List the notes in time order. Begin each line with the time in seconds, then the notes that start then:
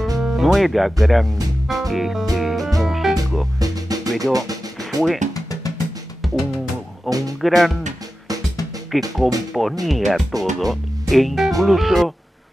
Already playing: A3
0.08 C2 A#3, brush sweep, kick, snare
0.38 E3
0.52 E2, kick, snare, hi-hat pedal
0.96 D2, brush sweep, kick, snare
1.40 C2, kick, snare, hi-hat pedal
1.69 C4, muted upright bass stroke, snare
1.84 G2 A#3, brush sweep, kick, snare
2.14 A3
2.27 F2 A#3, kick, snare, hi-hat pedal
2.58 D4, snare
2.72 E2, brush sweep, kick, snare
2.76 E4
3.04 G4
3.16 C2, kick, snare, hi-hat pedal
3.61 F2, snare
3.75 snare
3.90 snare
4.05 snare, hi-hat pedal
4.20 snare
4.34 snare
4.49 snare
4.63 snare
4.78 snare
4.92 snare, hi-hat pedal
5.07 high tom
5.21 high tom
5.36 mid tom
5.51 mid tom
5.65 mid tom
5.80 hi-hat pedal, mid tom
5.95 snare
6.09 mid tom
6.24 kick
6.38 floor tom
6.53 floor tom
6.68 floor tom, hi-hat pedal
7.12 snare
7.26 snare
7.55 snare, hi-hat pedal
7.71 kick
7.86 high tom
8.01 snare
8.30 snare
8.44 kick, hi-hat pedal
8.58 mid tom
8.74 snare
9.03 snare
9.18 kick
9.31 snare, hi-hat pedal
9.47 snare
9.77 snare
9.91 kick
10.05 high tom
10.18 kick, hi-hat pedal
10.34 snare
10.49 high tom
10.64 D2, brush sweep, kick, snare
11.07 E2, kick, snare, hi-hat pedal
11.37 G4, snare
11.51 F2 F4, brush sweep, kick, snare
11.78 A4, kick
11.94 D2 G#4, kick, snare, hi-hat pedal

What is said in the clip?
no era gran este, músico, pero fue un, un gran que componía todo e incluso